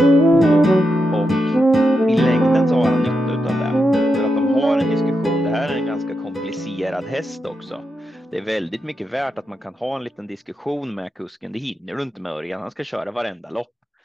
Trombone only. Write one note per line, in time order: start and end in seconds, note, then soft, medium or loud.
0.02 0.24 C#4 medium
0.22 0.48 E4 medium
0.46 0.66 D4 medium
0.67 0.79 F#3 medium
1.54 1.94 C4 medium
1.98 2.23 A3 medium
2.21 2.40 B3 medium
2.41 2.67 C4 medium
2.66 3.07 B3 medium
3.73 4.12 C#4 medium
4.17 4.33 A3 soft
4.41 4.60 C4 medium
4.61 4.87 C#4 medium
4.85 5.27 A3 medium
7.24 7.50 B3 medium
7.49 7.70 A3 medium
7.69 7.94 C#4 medium
7.92 8.11 D4 medium
8.13 8.38 B3 medium
8.36 8.55 A3 medium
8.57 8.73 D3 soft
8.80 9.01 F#3 medium
9.00 9.23 A3 medium
9.22 9.42 G#3 medium
9.42 9.68 A3 medium
9.67 9.86 B3 medium
9.87 10.47 D4 medium